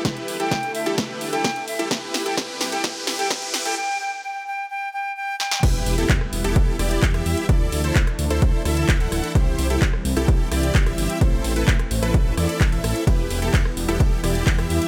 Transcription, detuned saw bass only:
X:1
M:4/4
L:1/16
Q:1/4=129
K:Em
V:1 name="Detuned saw bass" clef=bass
z16 | z16 | z16 | E,,,2 E,,,2 E,, z E,,, E,,, E,,, z E,,,2 E,,2 E,, z |
D,,2 D,,2 D,,, z D,, D,, D,, z D,,2 D,,,2 D,,, z | C,,2 C,,2 G,,, z C,, C,, C,, z C,,2 G,,,2 G,,, z | A,,,2 A,,,2 A,, z A,,, A,,, A,,,2 E,, z A,,,2 A,,, z | E,,,2 E,,,2 E,, z E,,, E,,, E,,, z E,,,2 E,,2 E,, z |]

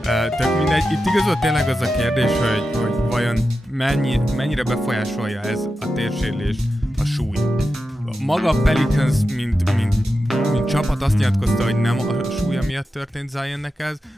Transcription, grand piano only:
X:1
M:3/4
L:1/16
Q:"Swing" 1/4=156
K:Eb
V:1 name="Grand piano"
e2 f2 g2 a2 g2 b2 | a2 ^f2 _f2 e2 d3 z | z12 | z12 |
z12 | z12 | z12 | z12 |
z12 | z12 | z12 |]
V:2 name="Grand piano"
z4 [F,CEG]2 z6 | z8 z2 [E,B,DG]2- | [E,B,DG]4 [E,G,B,DG]6 z2 | z4 [E,A,_C_DF]6 z2 |
[A,B,_DF_G]6 z2 [F,A,B,DA]2 z2 | [D,^F,^A,C^E]6 z6 | z4 [F,G,B,DG]2 z6 | z4 [D,A,B,CG]6 z2 |
z8 z2 [E,G,B,DG]2- | [E,G,B,DG]4 z6 [F,G,B,DG]2- | [F,G,B,DG]4 [F,G,B,DG]6 z2 |]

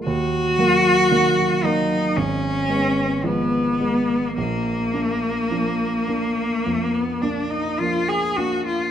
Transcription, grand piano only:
X:1
M:4/4
L:1/8
Q:1/4=53
K:Bbphr
V:1 name="Grand piano"
E,, [G,B,] [E,G,B,] [G,B,] A,,, [A,C] [F,A,C] [A,C] | B,,, [B,=D] [F,B,D] [B,D] F,, [B,D] [F,B,D] [B,D] |]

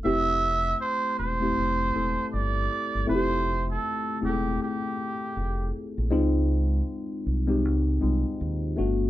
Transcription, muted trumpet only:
X:1
M:4/4
L:1/16
Q:"Swing 16ths" 1/4=79
K:F
V:1 name="Muted trumpet"
e4 c2 c6 d4 | c3 A3 G2 G6 z2 | z16 |]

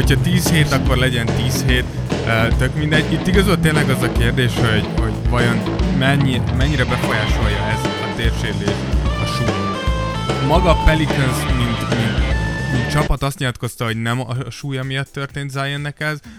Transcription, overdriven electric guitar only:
X:1
M:4/4
L:1/8
Q:"Swing" 1/4=147
K:Am
V:1 name="Overdriven electric guitar" clef=bass
[F,,C,]2 [F,,D,] [F,,C,] [F,,D,]2 [F,,C,] [F,,C,] | [E,,B,,]2 [E,,^C,] [E,,B,,] [E,,C,]2 [E,,B,,] [E,,B,,] | [A,,E,]2 [A,,^F,] [A,,E,] [A,,F,]2 [A,,E,] [A,,E,] | [A,,E,]2 [A,,^F,] [A,,E,] [A,,F,]2 [A,,E,] [A,,E,] |
z8 | z8 | z8 | z8 |]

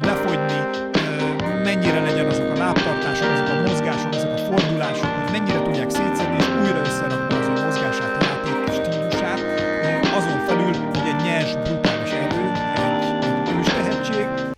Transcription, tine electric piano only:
X:1
M:4/4
L:1/8
Q:"Swing 16ths" 1/4=66
K:Eb
V:1 name="Tine electric piano"
[A,CGBd]4 [A,CEFB]3 [E,G,B,Bd]- | [E,G,B,Bd]4 [E,B,CGd]4 | [A,CGBd]4 [A,CEFB]3 [E,G,B,Bd]- | [E,G,B,Bd]4 [E,B,CGd]4 |]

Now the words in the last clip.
lefogyni, mennyire legyen azok a lábtartások, azok a mozgások, azok a fordulások, hogy mennyire tudják szétszedni és újra összerakni az ő mozgását, játék stílusát, azon felül, hogy egy nyers, brutális erő, egy, egy ős tehetség,